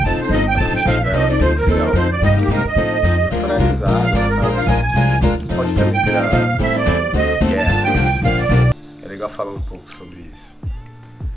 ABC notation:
X:1
M:4/4
L:1/8
Q:"Swing" 1/4=220
K:Fmix
V:1 name="Accordion"
a c e g a g f =e | e d c B A B c d | e G B e4- e | z4 z f d B |
(3_A c f _a a3 z2 | z3 g2 f3 | =e d3 _e2 z a- | a g3 f d3 |]
V:2 name="Steel-string acoustic guitar"
[F,CEA] [CEA] [F,CEA] z [F,CEA] z [F,CEA] z | [F,CEA] [CEA] [F,CEA] z [F,CEA] z [F,CEA] z | [C,G,B,EG] [B,EG] [C,G,B,EG] z [F,CEA] z [F,CEA] z | [F,_A,DFB] [DFB] [F,A,DFB] z [F,A,DFB] z [F,A,DFB] z |
[F,_A,DFB] [DFB] [F,A,DFB] z [F,A,DFB] z [F,A,DFB] z | [F,CEA] [CEA] [F,CEA] z [F,CEA] z [F,CEA] z | [=E,G,C=EA] [CEA] [E,G,CEA] z [D,A,C^FA] z [D,A,CFA] z | [D,F,B,DG] [B,DG] [D,F,B,DG] z [D,F,B,DG] z [D,F,B,DG] z |]
V:3 name="Steel-string acoustic guitar"
[F,CEA] z [F,CEA] z [F,CEA] z [F,CEA] z | [F,CEA] z [F,CEA] z [F,CEA] z [F,CEA] z | [C,G,B,EG] z [C,G,B,EG] z [F,CEA] z [F,CEA] z | [F,_A,DFB] z [F,A,DFB] z [F,A,DFB] z [F,A,DFB] z |
[F,_A,DFB] z [F,A,DFB] z [F,A,DFB] z [F,A,DFB] z | [F,CEA] z [F,CEA] z [F,CEA] z [F,CEA] z | [=E,G,C=EA] z [E,G,CEA] z [D,A,C^FA] z [D,A,CFA] z | [D,F,B,DG] z [D,F,B,DG] z [D,F,B,DG] z [D,F,B,DG] z |]
V:4 name="Upright bass" clef=bass
F,,, z G,,,2 A,,,2 B,,,2 | C,,2 D,,2 E,,2 F,,2 | G,,2 _A,, z =A,,2 F,,2 | D,,2 C,,2 B,,,2 _A,,,2 |
B,,,2 B,,,2 C,,2 D,,2 | F,,2 G,,2 A,,2 B,,2 | A,,2 =E,,2 D,,2 _E,,2 | G,,2 C,,2 B,,,2 =B,,,2 |]